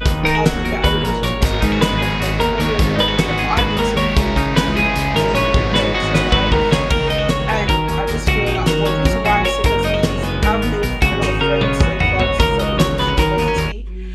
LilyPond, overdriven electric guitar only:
\new Staff \with { instrumentName = "Overdriven electric guitar" } { \time 7/8 \key gis \minor \tempo 4 = 153 r2. r8 | <gis, dis gis b dis'>8 <gis b dis'>8 <dis gis b dis'>8 <gis b dis'>8 <gis, dis gis b dis'>4 <dis gis b dis'>8 | <gis, dis gis b dis'>8 <gis b dis'>8 <dis gis b dis'>8 <gis b dis'>8 <gis, dis gis b dis'>4 <dis gis b dis'>8 | <cis gis cis' e'>8 <gis cis' e'>8 <cis gis cis' e'>8 <gis cis' e'>8 <cis gis cis' e'>4 <cis gis cis' e'>8 |
<gis, dis gis b dis'>8 <gis b dis'>8 <dis gis b dis'>8 <gis b dis'>8 <gis, dis gis b dis'>4 <dis gis b dis'>8 | r2. r8 | r2. r8 | r2. r8 |
r2. r8 | r2. r8 | }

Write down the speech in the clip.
We have a better relationship with some people because one way or the other they're adding something in a good way to your life. And I just feel like one reason why I said that's because I've made a lot of friends so far since I've been in this university,